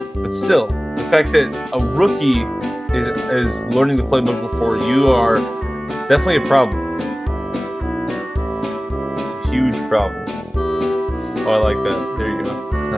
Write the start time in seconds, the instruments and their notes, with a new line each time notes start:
Already playing: clarinet G4
0.15 tuba G2, clarinet G4, kick
0.41 steel-string acoustic guitar C4 E4 G4, snare
0.70 tuba D2, trumpet A3, clarinet D4, kick
0.97 steel-string acoustic guitar A3 D4 F#4, snare
1.25 tuba D2, trumpet D4, clarinet F#4, kick, snare
1.38 snare
1.52 steel-string acoustic guitar A3 D4 F#4, trumpet F#4, clarinet A4, snare
1.66 snare
1.79 tuba G1, trumpet D4, clarinet G4, kick, splash
1.94 snare
2.07 steel-string acoustic guitar B3 D4 G4, snare
2.34 tuba G1, trumpet B3, clarinet E4, kick
2.60 steel-string acoustic guitar B3 D4 G4, trumpet B3, clarinet D4, snare
2.89 tuba F#1, trumpet F#4, clarinet A4, kick
3.15 steel-string acoustic guitar A3 D4 F#4, snare
3.44 tuba A1, trumpet D4, clarinet F#4, kick
3.71 steel-string acoustic guitar A3 D4 F#4, snare
3.97 tuba A1, trumpet E4, clarinet G4, kick
4.25 steel-string acoustic guitar A3 C#4 E4, snare
4.52 tuba E2, kick
4.79 steel-string acoustic guitar A3 C#4 E4, snare
5.07 tuba D2, kick
5.22 snare
5.35 steel-string acoustic guitar B3 D4 G4, snare
5.62 tuba D2, trumpet D4, clarinet F#4, kick
5.88 steel-string acoustic guitar A3 D4 F#4, trumpet F#4, clarinet A4, snare
6.16 tuba A1, trumpet C4, clarinet F#4, kick
6.44 steel-string acoustic guitar A3 C4 E4, snare
6.72 tuba E2, trumpet C4, clarinet E4, kick
6.98 steel-string acoustic guitar A3 C4 E4, trumpet B3, clarinet D4, snare
7.26 tuba G1, trumpet E4, clarinet G4, kick
7.53 steel-string acoustic guitar G3 B3 E4, snare
7.81 tuba B1, trumpet B3, clarinet E4, kick
8.08 steel-string acoustic guitar G3 B3 E4, trumpet D4, clarinet F#4, snare
8.35 tuba A1, trumpet E4, clarinet G4, kick
8.62 steel-string acoustic guitar A3 C#4 E4, snare
8.90 tuba C#2, trumpet E4, clarinet G4, kick
9.16 steel-string acoustic guitar A3 C#4 E4, snare
9.45 tuba D2, trumpet A3, clarinet D4, kick
9.71 steel-string acoustic guitar A3 D4 F#4, snare
9.99 tuba F#1, trumpet F#4, clarinet A4, kick
10.27 tuba E1, steel-string acoustic guitar A3 D4 F#4, snare
10.54 tuba E2, clarinet G4, kick
10.58 trumpet E4
10.80 steel-string acoustic guitar B3 E4 G4, snare
11.08 tuba B1, trumpet B3, clarinet E4, kick
11.36 steel-string acoustic guitar B3 E4 G4, trumpet D4, clarinet F#4, snare
11.63 tuba C2, trumpet E4, clarinet G4, kick
11.90 steel-string acoustic guitar C4 E4 G4, snare
12.17 tuba C#2, trumpet C4, clarinet E4, kick
12.44 steel-string acoustic guitar C4 E4 G4, trumpet E4, clarinet G4, snare
12.71 tuba D2, trumpet D4, clarinet F#4, kick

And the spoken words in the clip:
But still, the fact that a rookie is is learning the playbook before you are– it's definitely a problem. It's a huge problem. Oh, I like that. There you go.